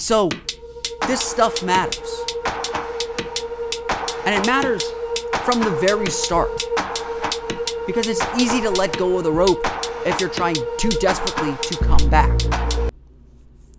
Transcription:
0.30 synth texture A#4, kick
0.49 closed hi-hat
0.85 closed hi-hat
1.03 clap
1.20 closed hi-hat
1.56 closed hi-hat
1.75 kick
1.92 closed hi-hat
2.28 closed hi-hat
2.46 clap
2.64 closed hi-hat
2.74 clap
3.00 closed hi-hat
3.18 kick
3.36 closed hi-hat
3.72 closed hi-hat
3.90 clap
4.08 closed hi-hat
4.36 clap
4.44 closed hi-hat
4.62 kick
4.80 closed hi-hat
5.16 closed hi-hat
5.34 clap
5.52 closed hi-hat
5.61 clap
5.88 closed hi-hat
6.06 kick
6.24 closed hi-hat
6.60 closed hi-hat
6.78 clap
6.96 closed hi-hat
7.23 clap
7.32 closed hi-hat
7.50 kick
7.67 closed hi-hat
8.03 closed hi-hat
8.21 clap
8.39 closed hi-hat
8.49 clap
8.75 closed hi-hat
8.93 kick
9.47 closed hi-hat
9.65 clap
9.83 closed hi-hat
10.11 clap
10.19 closed hi-hat
10.37 kick
10.55 closed hi-hat
10.91 closed hi-hat
11.09 clap
11.27 closed hi-hat
11.37 clap
11.63 closed hi-hat
11.72 closed hi-hat
11.81 detuned saw bass A#1, synth texture A#4
11.99 closed hi-hat
12.40 closed hi-hat
12.53 clap
12.71 closed hi-hat

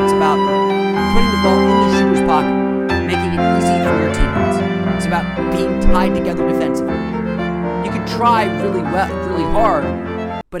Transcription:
Already playing: grand piano F2, cello G3
0.00 grand piano G3 D4 G4, violin B5
0.47 grand piano G3 D4 G4
0.70 violin G5
0.96 grand piano E2, violin C6
1.44 grand piano G3 C4 G4
1.69 violin B5
1.92 grand piano G3 C4 G4, violin A5
2.16 violin G5
2.30 violin G5
2.41 grand piano G3 C4 G4
2.89 grand piano F2, cello F3, violin A5
3.13 violin G5
3.37 grand piano A3 C4 F4, violin F5
3.62 violin F5
3.86 grand piano F#2 A3 D4 A4, cello D3, violin C5
4.10 violin D5
4.35 grand piano G2 B3 F4 G4, cello F3, violin E5
4.60 violin D5
4.86 grand piano C2, violin D5
5.36 cello E3, grand piano C4 E4 G4, violin C5
5.61 cello G3
5.88 grand piano C4 E4 G4
6.12 cello F3
6.39 cello E3, grand piano C4 E4 G4
6.88 grand piano D2, cello F3, violin A4
7.13 grand piano A3, violin A#4
7.26 violin C5
7.38 grand piano F4, violin D5
7.63 grand piano D4, violin A#4
7.87 grand piano A2, violin A4
8.11 grand piano A3, violin A#4
8.25 violin C5
8.36 grand piano F4, violin D5
8.60 grand piano D4, violin C5
8.74 violin A#4
8.85 grand piano E2, cello F#3, violin A4
9.10 grand piano G3, violin C#5
9.33 cello E3, grand piano E4, violin B4
9.57 grand piano C#4, violin A4
9.81 grand piano F2, cello A3, violin C5
10.06 grand piano A3, violin D5
10.18 violin E5
10.28 cello A3, grand piano A4, violin F5

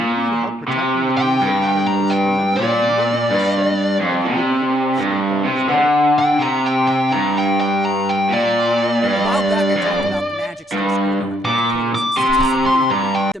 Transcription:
Already playing: overdriven electric guitar A#2
0.43 muted overdriven electric guitar stroke
0.68 overdriven electric guitar C3
1.17 lead electric guitar G5
1.40 overdriven electric guitar G2
1.87 lead electric guitar A#5
2.10 lead electric guitar G5
2.56 overdriven electric guitar A#2, lead electric guitar D5
3.30 overdriven electric guitar G2
4.00 overdriven electric guitar F2
4.26 overdriven electric guitar C3
4.98 overdriven electric guitar G2
5.44 overdriven electric guitar C3
5.69 overdriven electric guitar D3
6.18 lead electric guitar G5
6.40 overdriven electric guitar C3, lead electric guitar A#5
6.66 lead electric guitar G5
6.88 lead electric guitar G5
7.12 overdriven electric guitar G2, lead electric guitar A#5
7.38 lead electric guitar G5
7.60 lead electric guitar G5
7.85 lead electric guitar A#5
8.09 lead electric guitar G5
8.30 overdriven electric guitar A#2, lead electric guitar D5
9.03 overdriven electric guitar G2
9.76 overdriven electric guitar F2
10.01 overdriven electric guitar G2
10.72 overdriven electric guitar G2
11.21 overdriven electric guitar G2
11.45 overdriven electric guitar A#2, lead electric guitar D6
11.92 lead electric guitar D6, muted overdriven electric guitar stroke
12.17 overdriven electric guitar C3, lead electric guitar C6
12.42 lead electric guitar A#5
12.66 lead electric guitar C6
12.90 overdriven electric guitar G2, lead electric guitar A#5
13.15 lead electric guitar G5

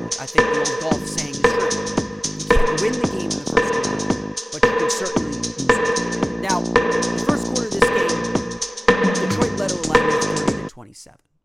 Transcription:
0.12 shaker
0.27 shaker
0.38 kick, cross-stick, shaker
0.54 shaker
0.65 shaker
0.81 shaker
0.91 analog synth bass G#1, kick, shaker
1.07 shaker
1.18 shaker
1.33 analog synth bass D#1, shaker
1.44 kick, cross-stick, shaker
1.60 shaker
1.71 analog synth bass G#1, shaker
1.86 shaker
1.97 kick, shaker
2.24 analog synth bass G#1, shaker
2.40 shaker
2.51 kick, cross-stick, shaker
2.66 shaker
2.78 shaker
2.93 shaker
3.04 analog synth bass G#1, kick, shaker
3.20 shaker
3.31 shaker
3.46 analog synth bass D#1, shaker
3.57 kick, cross-stick, shaker
3.73 shaker
3.84 analog synth bass G#1, shaker
3.99 shaker
4.10 kick, shaker
4.37 shaker
4.52 shaker
4.63 kick, cross-stick, shaker
4.79 shaker
4.90 shaker
5.06 shaker
5.16 analog synth bass A#1, kick, shaker
5.32 shaker
5.43 shaker
5.59 analog synth bass F1, shaker
5.69 kick, cross-stick, shaker
5.85 shaker
5.96 analog synth bass A#1, shaker
6.12 shaker
6.23 kick, shaker
6.49 analog synth bass A#1, shaker
6.65 shaker
6.76 kick, cross-stick, shaker
6.92 shaker
7.03 shaker
7.18 shaker
7.29 analog synth bass A#1, kick, shaker
7.44 shaker
7.56 shaker
7.71 analog synth bass F1, shaker
7.82 kick, cross-stick, shaker
7.98 shaker
8.09 analog synth bass A#1, shaker
8.24 shaker
8.35 kick, shaker
8.51 shaker
8.62 shaker
8.77 shaker
8.88 kick, cross-stick, high tom, shaker
9.04 high tom, shaker
9.15 shaker
9.30 mid tom, shaker
9.42 analog synth bass G#1, kick, open hi-hat, shaker
9.58 shaker
9.69 shaker
9.84 analog synth bass D#1, open hi-hat, shaker
9.95 kick, cross-stick, open hi-hat, shaker
10.10 shaker
10.21 analog synth bass G#1, shaker
10.37 open hi-hat, shaker
10.48 kick, open hi-hat, shaker

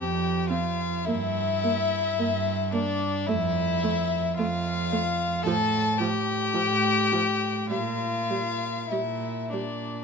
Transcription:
Already playing: cello F2, violin G4 G5
0.49 viola C4, violin F4 F5
1.05 cello G2, viola A#3, violin E4 E5
1.63 viola A#3
2.17 cello G2, viola A#3
2.71 viola A#3, violin D4 D5
3.26 cello F2, viola A3, violin E4 E5
3.83 viola A3
4.37 cello F2, viola A3, violin F4 F5
4.92 viola A3
5.43 cello A2, viola F3, violin A4 A5
5.99 viola F3, violin G4 G5
6.54 cello A2, viola F3
7.12 viola F3
7.69 cello A#2, viola G3, violin F4 F5
8.30 viola G3
8.89 cello A#2, viola G3, violin E4 E5
9.50 viola G3, violin D4 D5

